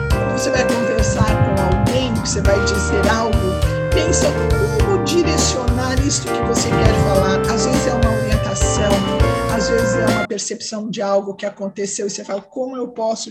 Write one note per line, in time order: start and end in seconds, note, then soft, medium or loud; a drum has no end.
0.00 0.11 A#3 medium
0.00 0.11 D4 medium
0.00 0.13 F4 medium
0.00 0.12 G4 medium
0.00 0.11 A#4 medium
0.00 0.12 A#4 medium
0.10 0.35 C2 loud
0.10 0.50 A#3 medium
0.10 0.50 D4 medium
0.10 0.50 E4 medium
0.10 0.50 G4 medium
0.10 1.83 C5 loud
0.10 kick loud
0.10 closed hi-hat medium
0.40 closed hi-hat medium
0.54 0.67 C2 medium
0.54 1.28 A#3 medium
0.54 1.25 D4 medium
0.54 1.28 E4 medium
0.54 1.28 G4 medium
0.69 snare loud
0.69 closed hi-hat medium
0.99 1.23 C2 medium
0.99 kick medium
0.99 closed hi-hat medium
1.14 snare soft
1.27 1.40 A#1 medium
1.27 1.53 C4 medium
1.27 1.53 D4 medium
1.27 1.54 F4 medium
1.27 1.54 G#4 medium
1.27 kick medium
1.27 closed hi-hat medium
1.43 1.55 F2 medium
1.56 1.72 D2 medium
1.56 2.35 C4 medium
1.56 2.35 D4 medium
1.56 2.36 F4 medium
1.56 2.36 G#4 medium
1.56 closed hi-hat medium
1.72 1.84 C2 medium
1.72 kick medium
1.86 snare loud
1.86 closed hi-hat medium
2.02 2.14 A#1 medium
2.15 2.29 A#1 medium
2.15 closed hi-hat medium
2.31 2.43 E2 medium
2.44 2.70 D#2 loud
2.44 2.84 A#3 medium
2.44 2.84 D4 medium
2.44 2.84 F4 medium
2.44 2.84 G4 medium
2.44 3.07 A#4 medium
2.44 kick loud
2.44 crash medium
2.74 3.11 D#2 loud
2.74 closed hi-hat medium
2.88 3.80 A#3 medium
2.88 3.80 D4 medium
2.88 3.81 F4 medium
2.88 2.96 F#4 medium
2.96 3.84 G4 medium
3.03 3.66 D5 loud
3.03 snare loud
3.03 closed hi-hat medium
3.33 3.58 D#2 medium
3.33 kick medium
3.33 open hi-hat medium
3.62 3.87 D#3 medium
3.62 4.51 C5 loud
3.62 kick medium
3.62 closed hi-hat medium
3.91 4.30 A#3 medium
3.91 4.31 D4 medium
3.91 4.31 F4 medium
3.91 4.31 A4 medium
3.91 kick medium
3.91 closed hi-hat medium
4.07 4.19 D#2 medium
4.21 4.51 D#2 medium
4.21 snare loud
4.21 closed hi-hat medium
4.35 4.75 A#3 medium
4.35 4.75 D4 medium
4.35 4.75 F4 medium
4.35 4.75 A4 medium
4.35 snare soft
4.50 4.75 C#2 medium
4.50 5.06 A#4 medium
4.50 kick medium
4.50 open hi-hat medium
4.79 5.17 C2 medium
4.79 5.19 A#3 medium
4.79 5.19 D4 medium
4.79 5.19 F4 medium
4.79 5.19 G4 medium
4.79 kick loud
4.79 closed hi-hat medium
5.09 closed hi-hat medium
5.23 5.49 D#2 medium
5.23 6.15 A#3 medium
5.23 6.15 D4 medium
5.23 6.15 F4 medium
5.23 6.16 G4 medium
5.38 snare loud
5.38 closed hi-hat loud
5.68 5.92 F2 medium
5.68 kick medium
5.68 open hi-hat medium
5.97 6.22 C3 medium
5.97 kick medium
5.97 closed hi-hat medium
6.12 snare soft
6.26 6.66 A#3 medium
6.26 6.66 D4 medium
6.26 6.66 F4 medium
6.26 6.66 G4 medium
6.26 closed hi-hat medium
6.42 6.54 C2 medium
6.56 snare loud
6.56 closed hi-hat medium
6.70 6.83 D2 medium
6.70 6.85 A#3 medium
6.70 6.84 D4 medium
6.70 6.86 F4 medium
6.70 6.85 G4 medium
6.70 snare soft
6.85 6.98 C2 medium
6.85 7.50 A3 medium
6.85 7.50 C4 medium
6.85 7.51 D4 medium
6.85 7.51 G4 medium
6.85 kick loud
6.85 open hi-hat medium
7.01 7.13 C#2 medium
7.15 7.39 C2 loud
7.15 7.70 A4 medium
7.15 closed hi-hat medium
7.44 7.69 C2 loud
7.44 closed hi-hat medium
7.58 7.65 G#3 soft
7.58 8.50 C4 medium
7.58 8.50 D4 medium
7.58 8.50 G4 medium
7.64 8.53 A3 medium
7.64 7.76 D5 medium
7.73 7.98 C2 medium
7.73 8.36 C5 loud
7.73 snare loud
7.73 closed hi-hat medium
8.03 8.27 C3 medium
8.03 kick medium
8.03 open hi-hat medium
8.32 8.57 C3 medium
8.32 9.21 D5 loud
8.32 kick medium
8.32 closed hi-hat medium
8.60 9.00 A3 medium
8.60 9.00 C4 medium
8.60 9.00 D4 medium
8.60 9.00 G4 medium
8.60 kick medium
8.60 closed hi-hat medium
8.76 8.88 D2 medium
8.90 9.15 C2 medium
8.90 snare loud
8.90 closed hi-hat medium
9.04 9.19 A3 medium
9.04 9.17 C4 medium
9.04 9.20 D4 medium
9.04 9.20 A4 medium
9.04 snare soft
9.19 9.44 A#1 medium
9.19 9.85 A#3 medium
9.19 9.85 C4 medium
9.19 9.85 C#4 medium
9.19 9.85 F4 medium
9.19 9.52 C#5 loud
9.19 kick loud
9.19 open hi-hat medium
9.49 9.74 A#1 loud
9.49 10.11 C5 loud
9.49 closed hi-hat medium
9.78 10.15 A#1 loud
9.78 closed hi-hat medium
9.92 10.25 A#3 medium
9.92 10.25 C4 medium
9.92 10.25 C#4 medium
9.92 10.25 F4 medium
10.07 10.25 F5 loud
10.07 snare loud
10.07 closed hi-hat medium